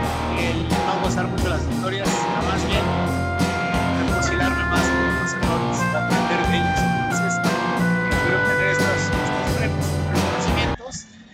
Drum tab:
HH |x-x-x-x-x-x-x---|x-x-x-x-x-x-x-x-|x-x-x-x-x-x-x-x-|x-x-x-x-x-x-x-x-|
TB |----x-------x---|----x-------x---|----x-------x---|----x-------x---|
SD |--o-o-------o-oo|----o--o----o---|----o--o----o---|----o--o----o---|
BD |------o-o-------|o-----o-o-------|o-----o-o-------|o-----o-o-----o-|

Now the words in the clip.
el no gozar mucho las victorias, sino más bien eh, refocilarme más en, en los errores y aprender de ellos. Entonces, logré obtener estos, estos premios, estos reconocimientos,